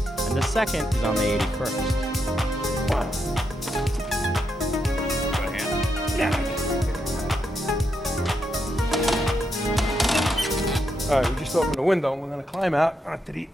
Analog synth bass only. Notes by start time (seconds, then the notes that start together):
0.18 F1
0.31 F2
0.67 F1
0.80 F1
1.04 F1
1.16 F1
1.29 F1
1.54 F1
1.78 F1
2.15 F1
2.27 F2
2.64 F1
2.77 F1
3.01 F1
3.13 F1
3.26 F1
3.50 F1
3.75 F1
4.11 F1
4.24 F2
4.61 F1
4.73 F1
4.98 F1
5.10 F1
5.23 F1
5.47 F1
5.72 F1
6.08 F1
6.21 F2
6.57 F1
6.70 F1
6.95 F1
7.06 F1
7.19 F1
7.44 F1
7.68 F1
8.05 F1
8.18 F2
8.54 F1
8.67 F1
8.91 F1
9.03 F1
9.16 F1
9.41 F1
9.65 F1
10.02 F1
10.14 F2
10.51 F1
10.63 F1
10.88 F1
11.00 F1
11.13 F1
11.37 F1
11.62 F1